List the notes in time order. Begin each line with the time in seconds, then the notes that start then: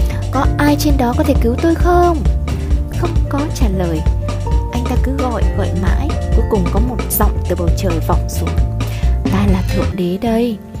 0.12 G1
0.22 closed hi-hat
0.34 closed hi-hat
0.44 A1, kick, closed hi-hat
0.67 cross-stick, closed hi-hat
0.79 closed hi-hat
0.90 kick, closed hi-hat
1.12 E2, closed hi-hat
1.24 cross-stick, closed hi-hat
1.35 kick, closed hi-hat
1.58 cross-stick, closed hi-hat
1.70 closed hi-hat
1.80 kick, closed hi-hat
1.93 C#2
2.03 closed hi-hat
2.14 closed hi-hat
2.25 D2, kick, closed hi-hat
2.48 cross-stick, closed hi-hat
2.60 closed hi-hat
2.70 kick, closed hi-hat
2.93 A1, closed hi-hat
3.05 cross-stick, closed hi-hat
3.16 kick, closed hi-hat
3.38 cross-stick, closed hi-hat
3.50 closed hi-hat
3.61 kick, closed hi-hat
3.73 D2
3.84 closed hi-hat
3.95 closed hi-hat
4.06 G1, kick, closed hi-hat
4.28 cross-stick, closed hi-hat
4.40 closed hi-hat
4.51 kick, closed hi-hat
4.74 D2, closed hi-hat
4.86 cross-stick, closed hi-hat
4.96 kick, closed hi-hat
5.19 cross-stick, closed hi-hat
5.31 closed hi-hat
5.42 kick, closed hi-hat
5.54 F#1
5.64 closed hi-hat
5.76 closed hi-hat
5.87 E1, kick, closed hi-hat
6.10 cross-stick, closed hi-hat
6.21 closed hi-hat
6.32 kick, closed hi-hat
6.55 B1, closed hi-hat
6.66 cross-stick, closed hi-hat
6.76 kick, closed hi-hat
6.99 cross-stick, closed hi-hat
7.11 closed hi-hat
7.22 kick, closed hi-hat
7.35 E1
7.45 closed hi-hat
7.56 closed hi-hat
7.67 A1, kick, closed hi-hat
7.90 cross-stick, closed hi-hat
8.02 closed hi-hat
8.12 kick, closed hi-hat
8.35 E2, closed hi-hat
8.47 cross-stick, closed hi-hat
8.58 A1, kick, closed hi-hat
8.80 cross-stick, closed hi-hat
8.92 closed hi-hat
9.03 B1, kick, closed hi-hat
9.25 A1, snare
9.37 floor tom
9.48 A1, kick, crash
9.71 closed hi-hat
9.82 E2, cross-stick, closed hi-hat